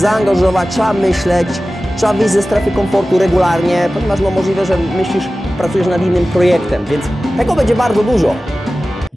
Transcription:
0.01 picked electric bass C2, distorted electric guitar C3 G3, electric slide guitar D5, snare
0.05 distorted electric guitar C4, transistor combo organ E4 G4 D5
0.19 picked electric bass C2, distorted electric guitar C3 G3 C4, electric slide guitar F5, floor tom
0.38 picked electric bass F1, distorted electric guitar F2 C3 F3, transistor combo organ F4 A4 C5, kick, crash
0.56 picked electric bass F1, distorted electric guitar F2 C3 F3, electric slide guitar F5, crash
0.73 picked electric bass F1, distorted electric guitar F2 C3 F3, transistor combo organ F4 A4 C5, snare, crash
0.93 picked electric bass F1, distorted electric guitar F2 C3 F3, crash
1.03 snare
1.10 picked electric bass F1, distorted electric guitar F2 C3, transistor combo organ C5, electric slide guitar D5, kick, crash
1.14 distorted electric guitar F3, transistor combo organ F4 A4
1.29 picked electric bass F1, distorted electric guitar F2 C3 F3, electric slide guitar C5, kick, crash
1.46 picked electric bass F1, distorted electric guitar F2, transistor combo organ F4 A4 C5, electric slide guitar D5, snare, crash
1.50 distorted electric guitar C3 F3
1.64 picked electric bass F1, distorted electric guitar F2, electric slide guitar F5, crash
1.69 distorted electric guitar C3 F3
1.82 picked electric bass C2, distorted electric guitar C3 G3 C4, transistor combo organ C4 G4 C5, kick, crash
2.01 picked electric bass C2, distorted electric guitar C3 G3 C4, crash
2.19 picked electric bass C2, distorted electric guitar C3 G3 C4, transistor combo organ E4 G4 C5, electric slide guitar D5, snare, crash
2.36 picked electric bass C2, distorted electric guitar C3 G3, crash
2.41 distorted electric guitar C4
2.48 snare
2.53 picked electric bass E2, transistor combo organ E4 G4 B4, electric slide guitar E5, kick, crash
2.57 distorted electric guitar C3 G3 C4
2.73 picked electric bass C2, distorted electric guitar C3 G3 C4, kick, crash
2.91 picked electric bass C2, distorted electric guitar C3 G3 C4, transistor combo organ E4 G4 C5, snare, crash
3.08 picked electric bass C2, distorted electric guitar C3, crash
3.13 distorted electric guitar G3 C4
3.27 picked electric bass D2, distorted electric guitar D3 A3 D4, transistor combo organ F#4 A4 D5, kick, crash
3.46 picked electric bass D2, distorted electric guitar D3 A3 D4, crash
3.60 transistor combo organ F#4 A4 D5
3.65 picked electric bass D2, distorted electric guitar D3 A3 D4, snare, crash
3.82 picked electric bass D2, distorted electric guitar D3 A3, crash
3.86 distorted electric guitar D4
3.94 transistor combo organ B4, snare
3.98 picked electric bass D2, transistor combo organ F#4 A4, kick, crash
4.03 distorted electric guitar D3 A3 D4
4.19 picked electric bass D2, distorted electric guitar D3 A3 D4, kick, crash
4.35 picked electric bass D2, distorted electric guitar D3 A3, transistor combo organ F#4 A4 D5, snare, crash
4.40 distorted electric guitar D4
4.53 picked electric bass D2, distorted electric guitar D3 A3 D4, crash
4.72 picked electric bass C2, distorted electric guitar C3 G3 C4, transistor combo organ G4 C5 E5, electric slide guitar A5, kick, crash
4.90 picked electric bass C2, distorted electric guitar C3 G3 C4, electric slide guitar F#5, crash
5.06 picked electric bass C2, distorted electric guitar C3 G3, transistor combo organ G4 C5 D5, electric slide guitar G5, crash
5.10 distorted electric guitar C4, snare
5.24 picked electric bass C2, distorted electric guitar C3 G3 C4, crash
5.43 picked electric bass D2, distorted electric guitar D3 A3 D4, transistor combo organ F#4 A4 D5, kick, snare
5.61 picked electric bass D2, distorted electric guitar D3 A3 D4
5.75 picked electric bass D2, transistor combo organ F#4 A4 E5
5.79 distorted electric guitar D3 A3 D4, mid tom
5.97 picked electric bass D2, distorted electric guitar D3 A3 D4, floor tom
6.15 picked electric bass D2, distorted electric guitar D3 A3 D4, transistor combo organ F#4 A4 D5, kick, crash
6.32 picked electric bass D2, distorted electric guitar D3, ride
6.36 distorted electric guitar A3
6.50 picked electric bass G#2, distorted electric guitar G#3 D#4 G#4, transistor combo organ F#4 A4 D5, snare, ride
6.68 muted picked electric bass stroke, muted distorted electric guitar stroke, kick, ride
6.86 picked electric bass D2, distorted electric guitar D3 A3, transistor combo organ F#4 A4 B4, ride
6.90 distorted electric guitar D4
7.05 picked electric bass D2, distorted electric guitar D3 A3, kick, ride
7.20 picked electric bass F2, distorted electric guitar F3, transistor combo organ F#4 A4 C5, ride
7.24 distorted electric guitar C4 F4, snare
7.41 picked electric bass D2, distorted electric guitar D3 A3, kick, ride
7.58 picked electric bass D2, distorted electric guitar D3 A3 D4, transistor combo organ F#4 A4 D5, kick, ride
7.74 picked electric bass G2, distorted electric guitar G3 D4 G4, ride
7.92 picked electric bass D2, distorted electric guitar D3 A3, transistor combo organ A4 D5, snare, ride
7.97 transistor combo organ F#4
8.12 picked electric bass C2, distorted electric guitar C3 G3 C4, kick, ride
8.28 transistor combo organ F#4 A4 D5, muted picked electric bass stroke, muted distorted electric guitar stroke, ride
8.46 picked electric bass D3, distorted electric guitar D4 A4 D5, kick, ride
8.64 picked electric bass D2, distorted electric guitar D3 A3, snare, ride
8.68 transistor combo organ F#4 A4 C5
8.82 picked electric bass G2, distorted electric guitar G3 D4 G4, kick, ride
9.00 picked electric bass G1, distorted electric guitar G2 D3 G3, kick, ride
9.04 transistor combo organ D4

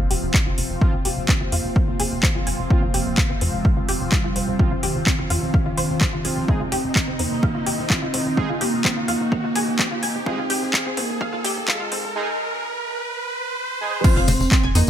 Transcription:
Already playing: analog synth pad C3 F3 C4 F4, analog synth lead A#3, riser
0.11 analog synth bass F1, synth pluck G4, open hi-hat
0.23 analog synth bass F1
0.34 analog synth lead C4, synth pluck F4, kick, clap
0.46 analog synth bass F1, synth pluck F4
0.58 analog synth bass F1, synth pluck C4, open hi-hat
0.70 analog synth bass F1
0.81 analog polysynth F3 C4 F4, synth pluck F5, kick
0.93 analog synth bass F1, synth pluck F4
1.05 analog synth bass F1, analog synth lead A#3, synth pluck G4, open hi-hat
1.17 analog synth bass F1
1.29 synth pluck C4, kick, clap
1.41 analog synth bass F1, synth pluck F4
1.52 analog synth bass F2, synth pluck F4, open hi-hat
1.64 analog synth bass F1
1.76 synth pluck F5, kick
1.88 analog synth bass F1, synth pluck F4
2.00 analog synth bass F1, synth pluck G#4, open hi-hat
2.12 analog synth bass F1
2.23 synth pluck C4, kick, clap
2.35 analog synth bass F1, synth pluck F4
2.47 analog synth bass F1, synth pluck G#5, open hi-hat
2.59 analog synth bass F1
2.70 analog polysynth F3 C4 F4, analog synth lead A#3, synth pluck F4, kick
2.82 analog synth bass F1, synth pluck F4
2.94 analog synth bass F1, synth pluck G4, open hi-hat
3.06 analog synth bass F1
3.18 synth pluck F5, kick, clap
3.30 analog synth bass F1, synth pluck C4
3.41 analog synth bass F2, analog synth lead G#3, synth pluck C4, open hi-hat
3.53 analog synth bass F1
3.65 synth pluck F5, kick
3.77 analog synth bass F1, synth pluck F4
3.89 analog synth bass F1, synth pluck G4, open hi-hat
4.01 analog synth bass F1
4.12 analog synth lead G3, synth pluck F4, kick, clap
4.24 analog synth bass F1, synth pluck F4
4.36 analog synth bass F1, synth pluck C4, open hi-hat
4.48 analog synth bass F1
4.59 analog polysynth F3 C4 F4, synth pluck F5, kick
4.71 analog synth bass F1, synth pluck F4
4.83 analog synth bass F1, analog synth lead D#3, synth pluck G4, open hi-hat
4.95 analog synth bass F1
5.07 synth pluck C4, kick, clap
5.19 analog synth bass F1, synth pluck F4
5.30 analog synth bass F2, synth pluck F4, open hi-hat
5.42 analog synth bass F1
5.54 synth pluck F5, kick
5.66 analog synth bass F1, synth pluck F4
5.78 analog synth bass F1, synth pluck C5, open hi-hat
5.89 analog synth bass F1
6.01 synth pluck C5, kick, clap
6.13 analog synth bass F1, synth pluck F4
6.25 analog synth bass F1, analog polysynth F3 C4 F4, synth pluck G#4, open hi-hat
6.37 analog synth bass F1
6.48 analog synth pad D#3 D#4, analog polysynth G#3 D#4 G#4, analog synth lead C4, synth pluck F4, kick
6.60 analog synth bass F1, synth pluck F4
6.72 analog synth bass F1, synth pluck G4, open hi-hat, low conga
6.84 analog synth bass F1
6.96 synth pluck F5, kick, clap
7.08 analog synth bass F1, synth pluck C4
7.19 analog synth bass F2, analog synth lead A#3, synth pluck C4, open hi-hat
7.31 analog synth bass F1
7.43 synth pluck F5, kick, low conga
7.55 analog synth bass F1, synth pluck F4
7.67 analog synth bass F1, synth pluck G4, open hi-hat
7.78 analog synth bass F1
7.90 analog synth lead C4, synth pluck F4, kick, clap
8.02 analog synth bass F1, synth pluck F4
8.14 analog synth bass F1, synth pluck C4, open hi-hat, low conga
8.26 analog synth bass F1
8.37 analog polysynth G#3 D#4 G#4, synth pluck F5, kick
8.49 analog synth bass F1, synth pluck F4
8.61 analog synth bass F1, analog synth lead A#3, synth pluck G4, open hi-hat
8.73 analog synth bass F1
8.85 synth pluck C4, kick, clap, low conga
8.97 analog synth bass F1, synth pluck F4
9.08 analog synth bass F2, synth pluck F4, open hi-hat
9.20 analog synth bass F1
9.32 synth pluck F5, kick
9.44 analog synth bass F1, synth pluck F4
9.56 analog synth bass F1, synth pluck G#4, open hi-hat, low conga
9.67 analog synth bass F1
9.79 synth pluck C4, kick, clap
9.91 analog synth bass F1, synth pluck F4
10.03 analog synth bass F1, synth pluck G#5, open hi-hat
10.15 analog synth bass F1
10.26 analog polysynth G#3 D#4 G#4, analog synth lead C4, synth pluck F4, kick, low conga
10.38 analog synth bass F1, synth pluck F4
10.50 analog synth bass F1, synth pluck G4, open hi-hat
10.62 analog synth bass F1
10.74 synth pluck F5, kick, clap
10.86 analog synth bass F1, synth pluck C4
10.97 analog synth bass F2, analog synth lead A#3, synth pluck C4, open hi-hat, low conga
11.09 analog synth bass F1
11.21 synth pluck F5, kick
11.33 analog synth bass F1, synth pluck F4
11.44 analog synth bass F1, synth pluck G4, open hi-hat
11.56 analog synth bass F1
11.68 analog synth lead G#3, synth pluck F4, kick, clap, low conga
11.80 analog synth bass F1, synth pluck F4
11.92 analog synth bass F1, synth pluck C4, open hi-hat
12.04 analog synth bass F1
12.15 analog polysynth G#3 D#4 G#4
13.81 analog polysynth G#3 D#4 G#4
14.04 analog polysynth F3 C4 F4, digital synth lead C4, analog synth lead C4, synth pluck F4 F5, kick, tambourine, crash
14.16 analog synth bass F1, synth pluck F4 F5
14.28 analog synth bass F1, synth pluck C4 C5, open hi-hat, tambourine, low conga
14.40 analog synth bass F1, tambourine
14.52 synth pluck C4 C5, kick, clap, tambourine
14.63 analog synth bass F1, synth pluck G#5 G#6
14.75 analog synth bass F2, digital synth lead A#3, analog synth lead A#3, synth pluck D#4 D#5, open hi-hat, tambourine

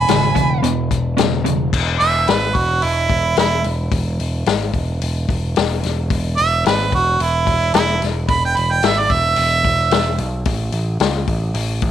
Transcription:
Already playing: lead electric guitar G#5, harmonica B5
0.08 picked electric bass G#1, overdriven electric guitar E2 C#3, snare, closed hi-hat
0.35 picked electric bass E1, overdriven electric guitar E2 C#3, kick, closed hi-hat
0.62 picked electric bass E1, overdriven electric guitar E2 B2, closed hi-hat
0.91 picked electric bass E1, kick, closed hi-hat
1.17 picked electric bass E1, overdriven electric guitar E2 C#3, snare, closed hi-hat
1.44 picked electric bass E1, overdriven electric guitar E2 C#3, closed hi-hat
1.73 picked electric bass E1, kick, crash
2.00 picked electric bass E1, harmonica E5, open hi-hat
2.28 picked electric bass G#1, harmonica B4, snare, open hi-hat
2.55 picked electric bass E1, harmonica F#4, kick, open hi-hat
2.82 picked electric bass E1, harmonica E4, open hi-hat
3.10 picked electric bass E1, kick, open hi-hat
3.37 picked electric bass E1, harmonica E4, snare, open hi-hat
3.64 picked electric bass E1, open hi-hat
3.92 picked electric bass E1, kick, open hi-hat
4.19 picked electric bass E1, open hi-hat
4.46 picked electric bass G#1, snare, open hi-hat
4.74 picked electric bass E1, kick, open hi-hat
5.02 picked electric bass E1, open hi-hat
5.28 picked electric bass E1, kick, open hi-hat
5.56 picked electric bass E1, snare, open hi-hat
5.83 picked electric bass E1, snare, open hi-hat
6.10 picked electric bass E1, kick, open hi-hat
6.37 picked electric bass E1, harmonica E5, open hi-hat
6.66 picked electric bass G#1, harmonica B4, snare, open hi-hat
6.92 picked electric bass E1, harmonica F#4, kick, open hi-hat
7.19 picked electric bass E1, harmonica E4, open hi-hat
7.47 picked electric bass E1, kick, open hi-hat
7.74 picked electric bass E1, harmonica E4, snare, open hi-hat
8.02 picked electric bass E1, snare, open hi-hat
8.29 picked electric bass E1, harmonica B5, kick, open hi-hat
8.45 harmonica G5
8.57 picked electric bass E1, harmonica B5, open hi-hat
8.72 harmonica G5
8.83 picked electric bass G#1, harmonica E5, snare, open hi-hat
8.99 harmonica D5
9.10 picked electric bass E1, harmonica E5, kick, open hi-hat
9.36 picked electric bass E1, open hi-hat
9.65 picked electric bass E1, kick, open hi-hat
9.91 picked electric bass E1, snare, open hi-hat
10.18 picked electric bass B1, open hi-hat
10.45 picked electric bass A1, kick, open hi-hat
10.72 picked electric bass A1, open hi-hat
11.00 picked electric bass C#2, snare, open hi-hat
11.27 picked electric bass A1, kick, open hi-hat
11.54 picked electric bass A1, open hi-hat
11.82 picked electric bass A1, kick, open hi-hat

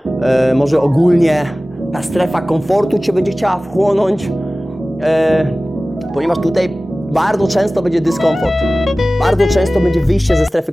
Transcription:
0.05 upright piano C#2 C#3 E3 F#3 B3 D#5
0.47 upright piano D#3 G#3 C#4 F#4 E5
0.71 upright piano C#6
0.78 upright piano B5
0.84 upright piano A#5
0.92 upright piano G#5
0.98 upright piano F#5
1.03 upright piano E5
1.10 upright piano C#2 C#3 F#3 B3 E4 D#5
1.77 upright piano C#3 E3 A#3 D#4 C#5
2.09 upright piano C#2 C#3
2.14 upright piano F#3 B3
2.18 upright piano E3 D#5
2.81 upright piano D#3 G#3 C#4 F#4 E5
3.19 upright piano C#2 C#3 F#3 B3 E4 D#5
3.71 upright piano C#3 E3 A#3 D#4 C#5
4.20 upright piano C#2 C#3 F#3
4.26 upright piano B3 E4
4.31 upright piano D#5
4.77 upright piano C#3 E3 A#3 D#4 C#5
5.28 upright piano C#2 C#3 F#3 B3
5.32 upright piano E4 D#5
5.72 upright piano C#3 E3 A#3 D#4 C#5
5.97 upright piano E5
6.03 upright piano F#5
6.10 upright piano G#5
6.16 upright piano A#5
6.24 upright piano B5
6.29 upright piano C#6
6.36 upright piano C#2 C#3 F#3 B3 E4 D#5
6.87 upright piano C#3 E3 A#3 D#4 C#5
7.39 upright piano C#2 C#3 F#3 B3 E4
7.43 upright piano D#5
8.05 upright piano C#3 E3 A#3 D#4 C#6
8.09 upright piano C#5 B5
8.20 soprano saxophone E5, upright piano A#5
8.25 upright piano G#5
8.32 upright piano F#5, soprano saxophone F#5
8.40 upright piano E5
8.44 upright bass C#2, soprano saxophone E5
8.61 upright piano E3 A#3 D#4 F#4
8.87 soprano saxophone C#5
8.97 upright bass G#1, soprano saxophone B4
9.25 soprano saxophone A#4
9.40 soprano saxophone G#4
9.49 upright bass C#2, upright piano F#3 B3 E4 G#4
9.67 soprano saxophone B4
10.02 upright bass G#1
10.28 upright bass C2, soprano saxophone E5

